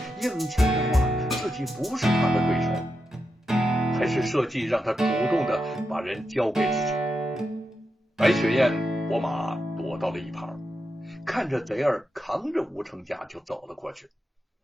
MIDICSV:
0, 0, Header, 1, 3, 480
1, 0, Start_track
1, 0, Key_signature, 3, "major"
1, 0, Tempo, 727273
1, 1339, Time_signature, 4, 2, 24, 8
1, 2304, Tempo, 757576
1, 3744, Tempo, 803213
1, 4704, Tempo, 852273
1, 7545, End_track
2, 0, Start_track
2, 0, Title_t, "Steel-string acoustic guitar"
2, 0, Program_c, 0, 25
2, 0, Note_on_c, 0, 47, 50
2, 0, Note_on_c, 0, 51, 68
2, 0, Note_on_c, 0, 59, 79
2, 94, Note_off_c, 0, 47, 0
2, 102, Note_off_c, 0, 51, 0
2, 381, Note_on_c, 0, 47, 64
2, 383, Note_on_c, 0, 51, 68
2, 387, Note_off_c, 0, 59, 0
2, 388, Note_on_c, 0, 57, 77
2, 390, Note_on_c, 0, 59, 69
2, 392, Note_on_c, 0, 66, 78
2, 850, Note_off_c, 0, 47, 0
2, 858, Note_on_c, 0, 47, 57
2, 861, Note_off_c, 0, 51, 0
2, 864, Note_off_c, 0, 57, 0
2, 865, Note_off_c, 0, 66, 0
2, 874, Note_on_c, 0, 51, 67
2, 1050, Note_off_c, 0, 47, 0
2, 1059, Note_off_c, 0, 51, 0
2, 1095, Note_on_c, 0, 47, 43
2, 1110, Note_on_c, 0, 51, 46
2, 1289, Note_off_c, 0, 47, 0
2, 1296, Note_off_c, 0, 51, 0
2, 1332, Note_on_c, 0, 40, 73
2, 1336, Note_on_c, 0, 47, 79
2, 1338, Note_on_c, 0, 52, 87
2, 1341, Note_off_c, 0, 59, 0
2, 1342, Note_on_c, 0, 56, 88
2, 1344, Note_on_c, 0, 59, 88
2, 1344, Note_on_c, 0, 64, 82
2, 1805, Note_off_c, 0, 40, 0
2, 1813, Note_on_c, 0, 40, 54
2, 1814, Note_off_c, 0, 47, 0
2, 1818, Note_off_c, 0, 52, 0
2, 1821, Note_off_c, 0, 56, 0
2, 1821, Note_off_c, 0, 59, 0
2, 1822, Note_off_c, 0, 64, 0
2, 1822, Note_on_c, 0, 47, 55
2, 1831, Note_on_c, 0, 52, 59
2, 2009, Note_off_c, 0, 40, 0
2, 2013, Note_off_c, 0, 47, 0
2, 2018, Note_off_c, 0, 52, 0
2, 2055, Note_on_c, 0, 40, 40
2, 2064, Note_on_c, 0, 47, 42
2, 2071, Note_on_c, 0, 52, 43
2, 2252, Note_off_c, 0, 40, 0
2, 2256, Note_off_c, 0, 47, 0
2, 2260, Note_off_c, 0, 52, 0
2, 2298, Note_on_c, 0, 40, 66
2, 2301, Note_on_c, 0, 47, 64
2, 2304, Note_on_c, 0, 52, 65
2, 2305, Note_on_c, 0, 56, 76
2, 2307, Note_on_c, 0, 59, 74
2, 2310, Note_on_c, 0, 64, 66
2, 2759, Note_off_c, 0, 40, 0
2, 2766, Note_on_c, 0, 40, 55
2, 2767, Note_off_c, 0, 47, 0
2, 2775, Note_off_c, 0, 52, 0
2, 2775, Note_off_c, 0, 56, 0
2, 2775, Note_on_c, 0, 47, 50
2, 2776, Note_off_c, 0, 59, 0
2, 2777, Note_off_c, 0, 64, 0
2, 2782, Note_on_c, 0, 52, 54
2, 2961, Note_off_c, 0, 40, 0
2, 2965, Note_off_c, 0, 47, 0
2, 2969, Note_off_c, 0, 52, 0
2, 3005, Note_on_c, 0, 40, 40
2, 3014, Note_on_c, 0, 47, 45
2, 3020, Note_on_c, 0, 52, 43
2, 3201, Note_off_c, 0, 40, 0
2, 3206, Note_off_c, 0, 47, 0
2, 3209, Note_off_c, 0, 52, 0
2, 3247, Note_on_c, 0, 50, 70
2, 3252, Note_on_c, 0, 57, 78
2, 3255, Note_on_c, 0, 62, 70
2, 3258, Note_on_c, 0, 66, 75
2, 3728, Note_off_c, 0, 50, 0
2, 3735, Note_on_c, 0, 50, 54
2, 3744, Note_off_c, 0, 62, 0
2, 3745, Note_off_c, 0, 66, 0
2, 3749, Note_off_c, 0, 57, 0
2, 3752, Note_on_c, 0, 57, 55
2, 3927, Note_off_c, 0, 50, 0
2, 3935, Note_off_c, 0, 57, 0
2, 3972, Note_on_c, 0, 50, 39
2, 3986, Note_on_c, 0, 57, 36
2, 4165, Note_off_c, 0, 50, 0
2, 4173, Note_off_c, 0, 57, 0
2, 4213, Note_on_c, 0, 50, 59
2, 4216, Note_on_c, 0, 57, 62
2, 4219, Note_on_c, 0, 62, 64
2, 4222, Note_on_c, 0, 66, 62
2, 4693, Note_off_c, 0, 50, 0
2, 4700, Note_on_c, 0, 50, 50
2, 4704, Note_off_c, 0, 62, 0
2, 4706, Note_off_c, 0, 66, 0
2, 4713, Note_off_c, 0, 57, 0
2, 4715, Note_on_c, 0, 57, 54
2, 4889, Note_off_c, 0, 50, 0
2, 4896, Note_off_c, 0, 57, 0
2, 5163, Note_on_c, 0, 45, 60
2, 5176, Note_on_c, 0, 52, 63
2, 5187, Note_on_c, 0, 57, 63
2, 5194, Note_on_c, 0, 61, 75
2, 5205, Note_on_c, 0, 64, 71
2, 7138, Note_off_c, 0, 45, 0
2, 7152, Note_off_c, 0, 52, 0
2, 7163, Note_off_c, 0, 57, 0
2, 7170, Note_off_c, 0, 61, 0
2, 7181, Note_off_c, 0, 64, 0
2, 7545, End_track
3, 0, Start_track
3, 0, Title_t, "Drums"
3, 145, Note_on_c, 9, 82, 51
3, 211, Note_off_c, 9, 82, 0
3, 262, Note_on_c, 9, 82, 51
3, 328, Note_off_c, 9, 82, 0
3, 383, Note_on_c, 9, 36, 76
3, 385, Note_on_c, 9, 82, 61
3, 449, Note_off_c, 9, 36, 0
3, 451, Note_off_c, 9, 82, 0
3, 619, Note_on_c, 9, 82, 43
3, 623, Note_on_c, 9, 36, 73
3, 685, Note_off_c, 9, 82, 0
3, 689, Note_off_c, 9, 36, 0
3, 863, Note_on_c, 9, 37, 84
3, 863, Note_on_c, 9, 82, 63
3, 929, Note_off_c, 9, 37, 0
3, 929, Note_off_c, 9, 82, 0
3, 1102, Note_on_c, 9, 82, 43
3, 1168, Note_off_c, 9, 82, 0
3, 1214, Note_on_c, 9, 82, 45
3, 1280, Note_off_c, 9, 82, 0
3, 7545, End_track
0, 0, End_of_file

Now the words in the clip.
硬抢的话，自己不是他的对手，还是设计让他主动的把人交给自己。白雪燕拨马躲到了一旁，看着贼儿扛着吴成家就走了过去。